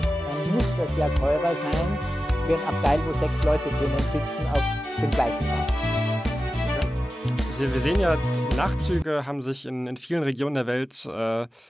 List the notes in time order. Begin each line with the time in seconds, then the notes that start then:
Already playing: D5
0.02 E2 E3 E4 G4, kick, closed hi-hat
0.32 open hi-hat
0.46 E3
0.59 B2, kick, snare, closed hi-hat
0.88 D2 D3 D4 F#4 C5, open hi-hat
1.16 kick, closed hi-hat
1.46 open hi-hat
1.73 D2, kick, snare, closed hi-hat
2.01 F#1, open hi-hat
2.28 G1 G3 D4 B4, kick, closed hi-hat
2.57 open hi-hat
2.72 G2
2.84 G1, kick, snare, closed hi-hat
3.13 B1 B3 A4 D5, open hi-hat
3.42 kick, closed hi-hat
3.71 B1, open hi-hat
3.85 B1
3.98 A1 A3 E4 G4, kick, snare, closed hi-hat
4.13 A1
4.27 open hi-hat
4.41 B1
4.55 A1 A3 D4 G4 G5, kick, closed hi-hat
4.69 closed hi-hat
4.83 F#4 F#5, open hi-hat
4.98 A2, closed hi-hat
5.11 E4 E5, kick, snare, closed hi-hat
5.25 D4 D5, closed hi-hat
5.40 D2 F#4 F#5, open hi-hat
5.56 closed hi-hat
5.68 E4 E5, kick, closed hi-hat
5.83 A1, closed hi-hat
5.97 A2, open hi-hat
6.11 closed hi-hat
6.25 B1 D4 D5, kick, snare, closed hi-hat
6.39 F#4 F#5, closed hi-hat
6.53 A#1 E4 E5, open hi-hat
6.67 D4 D5, closed hi-hat
6.81 B1 B3 D#4, kick, closed hi-hat
6.96 closed hi-hat
7.10 open hi-hat
7.25 B2, closed hi-hat
7.37 kick, snare, closed hi-hat
7.52 closed hi-hat
7.66 B1, open hi-hat
7.83 closed hi-hat
7.95 kick, closed hi-hat
8.09 B1, closed hi-hat
8.23 B2, open hi-hat
8.38 closed hi-hat
8.51 kick, snare, closed hi-hat
8.65 B1, closed hi-hat
8.80 D2, open hi-hat
8.94 D#2, closed hi-hat